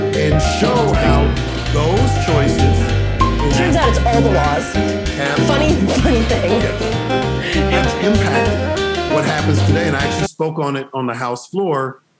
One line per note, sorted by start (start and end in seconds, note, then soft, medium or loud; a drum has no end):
0.00 0.11 G#2 medium
0.00 0.60 D#3 soft
0.00 0.61 G3 soft
0.00 0.61 G#3 medium
0.00 0.12 G4 medium
0.12 0.42 F2 medium
0.12 0.33 F3 medium
0.12 0.34 G#3 medium
0.12 0.34 D#4 medium
0.12 0.34 G4 medium
0.12 0.32 C5 medium
0.12 hi-hat pedal medium
0.12 ride medium
0.31 0.72 F3 medium
0.31 0.72 D#4 medium
0.31 0.72 G4 loud
0.31 0.43 D#5 medium
0.31 kick medium
0.42 0.73 D#2 medium
0.42 0.64 F3 soft
0.42 0.64 G#3 soft
0.42 0.64 D#4 medium
0.42 0.65 G4 soft
0.42 0.62 F5 medium
0.61 0.73 D#3 soft
0.61 0.73 G3 soft
0.61 0.73 G#3 soft
0.61 0.74 D#5 medium
0.61 snare medium
0.73 1.04 C#2 medium
0.73 0.94 F3 medium
0.73 0.95 G#3 medium
0.73 0.95 D#4 medium
0.73 0.95 G4 medium
0.73 0.94 F5 medium
0.73 snare medium
0.73 hi-hat pedal medium
0.93 1.22 E5 medium
0.93 kick medium
0.93 crash medium
1.04 1.34 C2 medium
1.04 1.25 C3 soft
1.04 1.27 E3 soft
1.04 1.51 E3 medium
1.04 1.27 G3 soft
1.04 1.51 A#3 medium
1.04 1.27 A#3 medium
1.04 1.26 A#3 medium
1.04 1.51 C4 medium
1.04 1.26 E4 soft
1.04 1.50 G4 medium
1.04 1.27 G4 medium
1.35 1.65 A#1 medium
1.35 1.56 C3 medium
1.35 1.56 A#3 medium
1.35 1.56 E4 medium
1.35 1.57 G4 medium
1.35 hi-hat pedal medium
1.35 ride medium
1.46 snare soft
1.55 snare soft
1.55 ride soft
1.66 1.96 A#1 loud
1.66 1.87 C3 medium
1.66 1.87 A#3 medium
1.66 1.87 E4 medium
1.66 1.88 G4 medium
1.66 ride medium
1.97 2.26 G1 loud
1.97 2.17 C3 medium
1.97 2.27 E3 medium
1.97 2.26 A#3 medium
1.97 2.18 A#3 medium
1.97 2.27 C4 medium
1.97 2.18 E4 medium
1.97 2.26 G4 medium
1.97 2.18 G4 medium
1.97 2.16 G5 medium
1.97 hi-hat pedal medium
1.97 ride medium
2.15 2.28 F5 medium
2.15 ride soft
2.27 2.57 E1 medium
2.27 2.49 C3 medium
2.27 2.41 E3 medium
2.27 2.41 A#3 medium
2.27 2.49 A#3 medium
2.27 2.41 C4 medium
2.27 2.49 E4 medium
2.27 2.41 G4 medium
2.27 2.49 G4 medium
2.27 2.57 E5 medium
2.27 ride medium
2.45 3.18 E3 medium
2.45 3.18 G3 soft
2.45 3.18 A#3 medium
2.57 2.88 F1 medium
2.57 2.79 C3 medium
2.57 2.80 A#3 medium
2.57 2.80 E4 medium
2.57 2.80 G4 medium
2.57 2.88 G5 medium
2.57 hi-hat pedal medium
2.57 ride medium
2.79 3.19 E3 loud
2.79 3.19 A#3 medium
2.79 3.19 C4 loud
2.79 3.19 E4 loud
2.88 3.18 G1 medium
2.88 3.10 C3 soft
2.88 3.11 A#3 medium
2.88 3.11 E4 soft
2.88 ride medium
2.93 3.11 G4 medium
3.19 3.50 G#1 loud
3.19 3.41 C3 medium
3.19 3.37 E3 soft
3.19 3.37 G3 soft
3.19 3.37 A#3 soft
3.19 3.41 A#3 medium
3.19 3.41 E4 medium
3.19 3.42 G4 medium
3.19 3.39 C6 loud
3.19 hi-hat pedal soft
3.19 ride medium
3.39 3.51 A#5 medium
3.39 ride soft
3.50 3.80 A#1 loud
3.50 3.73 C#3 soft
3.50 3.97 C#3 medium
3.50 3.74 G#3 soft
3.50 3.71 A#3 medium
3.50 3.97 A#3 medium
3.50 3.97 C4 medium
3.50 3.74 C4 medium
3.50 3.72 C#4 medium
3.50 3.97 G#4 medium
3.50 3.72 G#4 medium
3.50 3.72 C5 medium
3.50 3.81 G#5 medium
3.50 ride medium
3.70 kick medium
3.80 4.11 C2 medium
3.80 4.02 A#3 medium
3.80 4.02 C#4 medium
3.80 4.03 G#4 medium
3.80 4.03 C5 medium
3.80 4.11 C6 medium
3.80 hi-hat pedal medium
3.80 ride medium
4.12 4.43 C#2 loud
4.12 4.30 C#3 soft
4.12 4.30 G#3 soft
4.12 4.33 A#3 soft
4.12 4.30 C4 medium
4.12 4.33 C#4 soft
4.12 4.33 G#4 medium
4.12 4.34 C5 medium
4.12 ride medium
4.30 4.72 C#3 loud
4.30 4.72 A#3 loud
4.30 4.72 C4 loud
4.30 4.72 F4 loud
4.44 4.61 D#2 loud
4.44 4.64 A#3 medium
4.44 4.65 C#4 medium
4.44 4.65 G#4 medium
4.44 4.65 C5 medium
4.44 hi-hat pedal soft
4.44 ride medium
4.63 muted upright bass stroke soft
4.74 5.04 F2 medium
4.74 4.88 F3 medium
4.74 4.95 F3 medium
4.74 4.97 G3 soft
4.74 4.87 G#3 medium
4.74 4.97 G#3 soft
4.74 4.96 G#3 medium
4.74 4.87 D#4 medium
4.74 4.98 D#4 medium
4.74 4.96 D#4 medium
4.74 4.87 G4 loud
4.74 4.96 G4 medium
4.74 ride medium
5.05 5.35 D#2 loud
5.05 5.26 F3 medium
5.05 5.26 G#3 medium
5.05 5.27 D#4 medium
5.05 5.27 G4 medium
5.05 hi-hat pedal medium
5.05 ride medium
5.24 5.65 E3 loud
5.24 5.65 A#3 medium
5.24 5.65 C4 medium
5.24 5.65 A#4 loud
5.24 ride medium
5.36 5.66 C2 loud
5.36 5.57 C3 medium
5.36 5.59 G3 medium
5.36 5.59 A#3 soft
5.36 5.57 A#3 medium
5.36 5.60 E4 medium
5.36 5.58 E4 medium
5.36 5.58 G4 medium
5.36 ride medium
5.47 snare soft
5.57 snare soft
5.67 5.97 E2 loud
5.67 5.88 C3 medium
5.67 5.88 A#3 medium
5.67 5.88 E4 medium
5.67 5.89 G4 medium
5.67 hi-hat pedal medium
5.67 high tom soft
5.87 snare medium
5.99 6.29 C2 medium
5.99 6.19 F3 medium
5.99 6.20 G#3 medium
5.99 6.20 D#4 medium
5.99 6.20 G4 medium
5.99 kick medium
5.99 crash medium
6.10 snare soft
6.20 snare soft
6.29 6.59 G1 medium
6.29 6.50 F3 medium
6.29 6.50 G#3 medium
6.29 6.50 D#4 medium
6.29 6.51 G4 medium
6.29 hi-hat pedal medium
6.29 ride medium
6.48 6.59 F3 medium
6.48 6.59 G#3 medium
6.48 6.62 A#3 medium
6.48 6.59 C4 medium
6.48 6.59 D#4 medium
6.48 6.60 G4 medium
6.48 snare soft
6.48 ride medium
6.60 6.90 G#1 medium
6.60 6.81 F3 soft
6.60 6.78 G#3 medium
6.60 6.81 G#3 medium
6.60 6.82 D#4 soft
6.60 6.82 G4 medium
6.60 ride medium
6.79 6.94 A3 medium
6.79 snare medium
6.91 7.21 A#1 medium
6.91 7.04 F3 medium
6.91 7.12 F3 medium
6.91 7.04 G#3 medium
6.91 7.12 G#3 medium
6.91 7.09 A#3 medium
6.91 7.04 D#4 medium
6.91 7.12 D#4 medium
6.91 7.04 G4 medium
6.91 7.12 G4 medium
6.91 hi-hat pedal medium
6.91 ride medium
7.09 7.50 F3 medium
7.09 7.51 G#3 medium
7.09 7.25 C4 loud
7.09 7.51 C4 medium
7.09 7.51 D#4 medium
7.09 7.51 G4 medium
7.09 ride soft
7.22 7.39 C2 medium
7.22 7.42 F3 medium
7.22 7.43 G#3 medium
7.22 7.41 A#3 medium
7.22 7.43 D#4 soft
7.22 7.43 G4 medium
7.22 ride medium
7.40 7.56 D#3 medium
7.40 muted upright bass stroke soft
7.52 7.82 C#2 medium
7.52 7.73 F3 medium
7.52 7.71 G3 medium
7.52 7.73 G#3 medium
7.52 7.74 D#4 medium
7.52 7.74 G4 medium
7.52 hi-hat pedal medium
7.52 ride medium
7.71 7.82 F3 medium
7.71 8.13 F3 loud
7.71 7.82 G#3 medium
7.71 8.13 G#3 medium
7.71 7.87 C4 loud
7.71 7.82 C4 medium
7.71 7.83 D#4 medium
7.71 8.13 D#4 medium
7.71 7.83 G4 medium
7.71 8.13 G4 loud
7.83 8.13 D#2 medium
7.83 8.04 F3 soft
7.83 8.04 G#3 soft
7.83 8.02 A#3 medium
7.83 8.05 D#4 soft
7.83 8.05 G4 medium
7.83 ride medium
8.03 8.17 G#3 loud
8.14 8.44 G2 loud
8.14 8.34 F3 medium
8.14 8.33 G3 medium
8.14 8.35 G#3 medium
8.14 8.35 D#4 medium
8.14 8.35 G4 medium
8.14 hi-hat pedal soft
8.14 ride medium
8.33 8.73 F3 medium
8.33 8.74 G#3 medium
8.33 8.49 A#3 loud
8.33 8.74 C4 medium
8.33 8.74 D#4 medium
8.33 8.74 G4 medium
8.45 8.75 F2 loud
8.45 8.65 F3 soft
8.45 8.66 G#3 soft
8.45 8.59 G#3 medium
8.45 8.66 D#4 medium
8.45 ride medium
8.58 8.68 C4 medium
8.67 8.77 D#4 medium
8.76 9.06 D#2 medium
8.76 8.97 F3 medium
8.76 8.97 G#3 medium
8.76 8.97 D#4 medium
8.76 8.95 G4 loud
8.76 8.97 G4 medium
8.76 hi-hat pedal medium
8.76 ride medium
8.94 9.07 F4 medium
8.94 ride medium
9.07 9.37 G#2 medium
9.07 9.27 F3 medium
9.07 9.28 G#3 soft
9.07 9.28 D#4 soft
9.07 9.21 D#4 medium
9.07 9.29 G4 medium
9.26 snare medium
9.37 9.67 G2 loud
9.37 9.58 F3 medium
9.37 9.51 F3 medium
9.37 9.51 G#3 medium
9.37 9.59 G#3 medium
9.37 9.51 D#4 medium
9.37 9.59 D#4 medium
9.37 9.51 G4 medium
9.37 9.59 G4 medium
9.37 hi-hat pedal medium
9.37 ride medium
9.57 snare medium
9.57 ride soft
9.67 9.98 F2 medium
9.67 9.85 F3 medium
9.67 10.27 F3 medium
9.67 9.89 F3 medium
9.67 9.85 G#3 medium
9.67 10.27 G#3 medium
9.67 9.90 G#3 medium
9.67 9.86 C4 medium
9.67 10.27 D#4 medium
9.67 9.86 D#4 medium
9.67 10.27 G4 loud
9.67 9.86 G4 medium
9.67 ride medium
9.71 9.90 D#4 medium
9.71 9.90 G4 medium
9.99 10.09 G2 medium
9.99 10.20 F3 medium
9.99 10.20 G#3 medium
9.99 10.19 A#3 medium
9.99 10.20 D#4 medium
9.99 10.21 G4 medium
9.99 hi-hat pedal medium
9.99 ride medium
10.09 10.19 F2 medium
10.19 10.27 D#2 medium
10.19 10.27 G3 medium
10.19 ride medium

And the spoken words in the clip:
and show how those choices in Turns out it's all the laws. have Funny, funny thing. yes, have impacted what happens today. And I actually spoke on it on the House floor